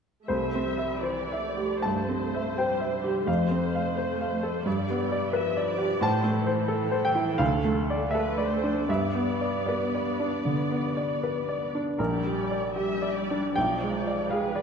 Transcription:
0.27 1.79 C2 soft
0.27 0.62 A3 soft
0.27 1.02 C5 soft
0.27 0.98 E5 soft
0.55 0.94 C4 soft
0.65 1.03 G3 soft
0.78 1.18 E5 soft
1.01 1.42 E3 soft
1.01 1.45 C5 soft
1.01 1.82 D5 soft
1.32 1.74 E5 soft
1.42 2.55 A3 soft
1.57 1.99 G4 soft
1.82 2.24 G2 soft
1.82 3.25 C5 soft
1.82 2.53 A5 soft
2.09 2.48 C4 soft
2.35 2.72 E5 soft
2.56 2.91 G3 soft
2.56 2.96 C5 soft
2.56 3.24 G5 soft
2.80 3.18 E5 soft
2.92 3.27 G3 soft
3.04 3.28 G4 soft
3.27 4.62 F2 soft
3.27 3.60 A3 soft
3.27 4.63 C5 soft
3.27 3.73 F5 soft
3.50 3.87 C4 soft
3.62 4.64 A3 soft
3.75 4.11 F5 soft
3.97 4.34 C5 soft
4.21 4.58 F5 soft
4.43 4.66 A4 soft
4.65 5.98 G2 soft
4.65 5.34 G3 soft
4.65 5.34 D5 soft
4.90 5.26 B3 soft
5.12 5.48 D5 soft
5.33 6.02 F3 soft
5.33 5.70 B4 soft
5.33 5.68 E5 soft
5.57 5.93 D5 soft
5.67 6.01 D5 soft
5.78 6.02 G4 soft
6.01 7.35 A2 soft
6.01 7.37 E3 soft
6.01 6.36 C5 soft
6.01 7.01 A5 medium
6.24 6.61 A3 soft
6.36 8.12 A4 soft
6.47 6.84 C5 soft
6.68 7.06 A4 soft
6.91 7.30 C5 soft
7.05 7.38 G5 medium
7.15 7.39 E4 soft
7.38 8.83 D2 soft
7.38 7.74 A3 soft
7.38 8.07 F5 medium
7.65 8.03 A3 soft
7.75 8.86 A3 soft
7.90 8.28 D5 soft
8.11 8.53 A4 soft
8.11 8.50 B4 soft
8.11 8.83 E5 medium
8.38 8.78 D5 soft
8.50 8.88 C5 soft
8.64 8.89 D4 soft
8.89 10.40 G2 soft
8.89 11.74 B3 soft
8.89 11.75 D5 soft
8.89 9.63 E5 soft
9.15 9.56 B3 soft
9.41 9.65 D5 soft
9.66 10.09 B4 soft
9.66 9.93 D5 soft
9.95 10.35 D5 soft
10.20 10.60 D4 soft
10.45 10.86 D3 soft
10.71 11.12 B3 soft
10.97 11.38 D5 soft
11.23 11.64 B4 soft
11.49 11.89 D5 soft
11.75 12.00 D4 soft
11.98 13.52 A#1 soft
11.98 12.71 G3 soft
11.98 13.51 A#4 soft
11.98 12.71 D5 soft
12.26 12.65 G3 soft
12.51 12.91 D5 soft
12.74 13.54 G3 soft
12.74 13.18 G4 soft
12.74 13.15 E5 soft
13.02 13.45 D5 soft
13.14 13.54 D5 soft
13.31 13.57 D4 soft
13.55 14.62 B1 soft
13.55 14.27 F3 soft
13.55 14.28 D5 soft
13.55 14.25 G5 medium
13.84 14.21 G#3 soft
14.07 14.44 D5 soft
14.28 14.62 G#3 soft
14.28 14.62 G#4 soft
14.28 14.62 B4 soft
14.28 14.62 F5 soft
14.56 14.62 D5 soft

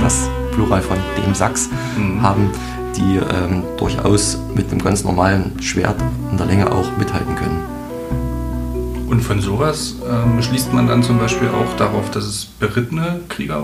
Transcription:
0.00 1.68 C2 medium
0.00 0.12 C4 medium
0.00 0.44 C4 medium
0.00 1.25 B4 loud
0.23 0.34 B4 medium
0.44 0.55 B3 medium
0.44 0.84 B3 medium
0.44 frame drum soft
0.65 0.76 F#4 medium
0.65 frame drum soft
0.86 1.31 D4 medium
0.86 0.97 E4 medium
0.86 frame drum soft
1.08 1.19 G4 medium
1.29 1.40 C4 medium
1.29 1.52 C4 medium
1.50 1.72 B3 medium
1.50 1.61 G4 medium
1.50 frame drum soft
1.71 3.81 B1 medium
1.71 1.82 B3 medium
1.71 1.95 E4 medium
1.71 frame drum medium
1.92 2.04 D4 medium
1.92 2.16 D4 medium
2.13 2.25 B3 medium
2.13 2.36 F#4 medium
2.35 2.46 F#4 medium
2.35 2.58 A4 medium
2.56 2.67 B3 medium
2.56 2.98 F#4 medium
2.77 2.89 F#4 medium
2.77 frame drum soft
2.99 3.10 B3 medium
2.99 3.21 F#4 medium
3.20 3.42 E4 medium
3.20 3.32 A4 medium
3.41 3.53 B3 medium
3.41 3.64 D4 medium
3.41 frame drum soft
3.63 4.91 E4 medium
3.63 3.74 B4 medium
3.85 5.94 A1 medium
3.85 3.96 C4 medium
3.85 frame drum medium
4.06 4.17 E4 medium
4.28 4.38 C4 medium
4.49 4.60 G4 medium
4.70 4.81 C4 medium
4.91 5.02 G4 medium
4.91 frame drum soft
5.13 5.24 C4 medium
5.34 5.45 A4 medium
5.55 5.66 C4 medium
5.55 frame drum soft
5.77 5.88 A4 medium
5.97 8.07 B1 medium
5.97 6.09 B3 medium
5.97 6.08 E4 medium
5.97 frame drum medium
6.19 6.30 D4 medium
6.19 6.43 D4 medium
6.41 6.52 B3 medium
6.41 6.64 E4 medium
6.62 6.73 F#4 medium
6.62 6.85 F#4 medium
6.83 6.94 B3 medium
6.83 7.25 G4 loud
7.04 7.15 G4 medium
7.04 frame drum soft
7.26 7.37 B3 medium
7.26 7.69 G4 medium
7.46 7.58 G4 medium
7.68 7.79 B3 medium
7.68 7.90 D4 medium
7.68 frame drum soft
7.89 9.17 E4 medium
7.89 8.01 B4 medium
8.10 10.19 B1 medium
8.10 8.22 B3 medium
8.10 frame drum medium
8.32 8.43 D4 medium
8.32 frame drum soft
8.53 8.64 B3 medium
8.74 8.85 F#4 medium
8.96 9.07 B3 medium
9.17 9.28 G4 medium
9.17 frame drum soft
9.38 9.49 B3 medium
9.38 frame drum soft
9.59 9.70 G4 medium
9.59 frame drum soft
9.80 9.91 B3 medium
10.01 10.13 B4 medium
10.22 12.14 B1 medium
10.22 12.14 F#3 medium
10.22 10.34 B3 medium
10.22 10.46 E4 medium
10.22 frame drum medium
10.44 10.68 D4 medium
10.44 10.55 D4 medium
10.66 10.77 B3 medium
10.66 10.89 F#4 medium
10.87 11.09 E4 medium
10.87 10.98 F#4 medium
11.08 11.20 B3 medium
11.08 11.31 F#4 medium
11.30 11.41 F#4 medium
11.30 11.51 G4 medium
11.30 frame drum soft
11.51 11.62 B3 medium
11.51 11.75 F#4 medium
11.72 11.95 E4 medium
11.72 11.83 A4 medium
11.93 12.04 B3 medium
11.93 12.14 D4 medium
11.93 frame drum soft

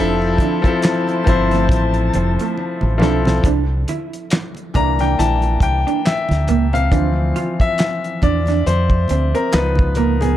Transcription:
0.00 0.36 F1 loud
0.00 0.55 F3 loud
0.00 0.56 C4 medium
0.00 0.14 D4 medium
0.00 0.57 E4 loud
0.00 3.40 E4 medium
0.00 0.57 A4 loud
0.00 3.40 C5 medium
0.00 3.40 E5 loud
0.00 3.40 A5 medium
0.22 muted conga soft
0.38 0.58 D4 medium
0.38 kick medium
0.38 closed hi-hat medium
0.38 high conga medium
0.62 1.19 F3 loud
0.62 1.20 C4 medium
0.62 1.20 E4 medium
0.62 kick medium
0.62 closed hi-hat soft
0.67 1.21 A4 loud
0.82 muted clean electric guitar stroke soft
0.82 snare loud
0.82 clap medium
0.82 closed hi-hat loud
1.07 closed hi-hat soft
1.07 muted conga soft
1.24 1.67 G1 medium
1.24 2.83 F3 medium
1.24 2.84 C4 medium
1.24 2.85 E4 medium
1.24 kick medium
1.24 closed hi-hat medium
1.24 low conga medium
1.29 1.45 E4 medium
1.29 2.85 C5 loud
1.51 1.65 A3 medium
1.51 snare soft
1.51 closed hi-hat soft
1.51 high conga soft
1.69 2.09 A1 loud
1.69 muted clean electric guitar stroke soft
1.69 kick loud
1.69 closed hi-hat loud
1.69 high conga medium
1.94 closed hi-hat soft
2.14 2.36 F1 medium
2.14 2.32 C4 medium
2.14 closed hi-hat medium
2.14 high conga medium
2.39 2.53 A3 medium
2.39 closed hi-hat soft
2.57 muted clean electric guitar stroke soft
2.57 muted conga soft
2.81 3.01 A1 medium
2.81 high conga medium
2.98 3.40 B1 medium
2.98 3.39 F3 medium
2.98 3.39 C4 medium
2.98 3.18 D4 medium
2.98 3.40 E4 medium
2.98 low conga medium
3.02 3.41 A4 medium
3.02 snare medium
3.25 3.40 C4 medium
3.25 snare loud
3.25 low conga medium
3.43 3.84 C2 loud
3.43 3.62 D4 medium
3.43 kick loud
3.43 closed hi-hat medium
3.43 muted conga soft
3.88 4.06 E4 medium
3.88 closed hi-hat medium
3.88 high conga medium
4.13 closed hi-hat soft
4.30 muted clean electric guitar stroke soft
4.30 snare loud
4.30 clap medium
4.30 closed hi-hat medium
4.55 closed hi-hat soft
4.55 muted conga soft
4.74 5.14 C2 medium
4.74 6.87 E3 soft
4.74 6.88 A#3 medium
4.74 4.92 D4 medium
4.74 6.88 D4 medium
4.74 5.01 A#5 loud
4.74 kick medium
4.74 closed hi-hat medium
4.74 low conga medium
4.99 5.13 D4 medium
4.99 5.19 G5 medium
4.99 snare soft
4.99 closed hi-hat soft
4.99 high conga soft
5.19 5.58 A#1 medium
5.19 5.36 E4 medium
5.19 5.63 A5 medium
5.19 closed hi-hat medium
5.19 muted conga soft
5.19 high conga medium
5.42 closed hi-hat soft
5.42 muted conga soft
5.60 5.84 C2 medium
5.60 6.07 G5 medium
5.60 muted clean electric guitar stroke soft
5.60 kick medium
5.60 closed hi-hat medium
5.60 high conga medium
5.87 5.99 D4 medium
5.87 closed hi-hat soft
6.05 6.76 E5 medium
6.05 muted clean electric guitar stroke soft
6.05 snare loud
6.05 clap medium
6.05 closed hi-hat medium
6.05 muted conga soft
6.29 6.47 D2 medium
6.29 snare soft
6.29 closed hi-hat soft
6.29 muted conga soft
6.29 high conga medium
6.48 6.88 C#2 medium
6.48 6.66 A#3 medium
6.48 closed hi-hat medium
6.48 low conga medium
6.73 6.86 C4 medium
6.73 7.63 F5 medium
6.73 closed hi-hat soft
6.73 low conga medium
6.91 7.31 D2 medium
6.91 8.19 E3 medium
6.91 8.18 F3 medium
6.91 8.18 C4 medium
6.91 7.09 D4 medium
6.91 kick loud
6.91 closed hi-hat medium
7.36 7.53 F4 medium
7.36 closed hi-hat medium
7.36 high conga medium
7.60 8.24 E5 medium
7.60 kick medium
7.60 closed hi-hat soft
7.78 muted clean electric guitar stroke soft
7.78 snare loud
7.78 clap medium
7.78 closed hi-hat medium
8.04 closed hi-hat soft
8.22 8.62 E2 medium
8.22 8.40 D4 medium
8.22 8.67 D5 medium
8.22 kick medium
8.22 closed hi-hat medium
8.22 low conga medium
8.46 8.61 D4 medium
8.46 snare soft
8.46 closed hi-hat soft
8.46 high conga soft
8.66 9.06 F2 medium
8.66 9.31 C5 medium
8.66 muted clean electric guitar stroke soft
8.66 closed hi-hat medium
8.66 high conga medium
8.90 kick medium
8.90 muted conga soft
9.08 9.32 D2 medium
9.08 9.27 C4 medium
9.08 closed hi-hat medium
9.08 high conga medium
9.35 9.47 C4 medium
9.35 9.52 A#4 medium
9.35 closed hi-hat soft
9.52 10.36 C#2 medium
9.52 10.35 F3 medium
9.52 10.36 B3 medium
9.52 10.36 D#4 medium
9.52 9.93 B4 medium
9.52 muted clean electric guitar stroke soft
9.52 snare loud
9.52 clap medium
9.52 closed hi-hat medium
9.52 muted conga soft
9.75 kick loud
9.75 high conga medium
9.95 10.14 A#3 medium
9.95 10.22 A#4 medium
9.95 closed hi-hat medium
9.95 low conga medium
10.21 10.35 B3 medium
10.21 10.36 G#4 medium
10.21 closed hi-hat medium
10.21 low conga medium

